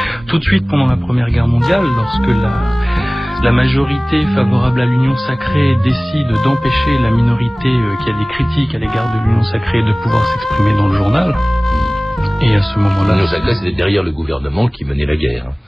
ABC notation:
X:1
M:3/4
L:1/16
Q:"Swing" 1/4=144
K:Ebmix
V:1 name="Muted trumpet"
z12 | z2 B2 c2 =A2 B2 G2 | A2 F2 G2 F4- F z | G4 A4 B4 |
c2 c4 d2 e4 | c2 c6 B4 | F8- F2 z2 | _G4 A4 B4 |
c2 c6 e4 | c2 c6 B2 B2 | =E8- E2 z2 |]
V:2 name="Upright bass" clef=bass
B,,4 G,,4 F,,2 z2 | E,,4 D,,4 C,,4 | B,,,4 A,,,4 C,,4 | E,,4 G,,4 B,,4 |
A,,4 _G,,4 F,,4 | E,,4 D,,4 C,,4 | B,,,2 z2 D,,2 z2 E,,4 | A,,2 z2 _G,,4 F,,4 |
E,,2 z2 D,,4 C,,4 | B,,,4 A,,,4 G,,,4 | C,,4 =E,,4 G,,4 |]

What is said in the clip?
Tout de suite, pendant la Première Guerre mondiale, lorsque la la majorité favorable à l'union sacrée décide d'empêcher la minorité euh, qui a des critiques à l'égard de l'union sacrée de pouvoir s'exprimer dans le journal. Et à ce moment-là. C'était derrière le gouvernement qui menait la guerre.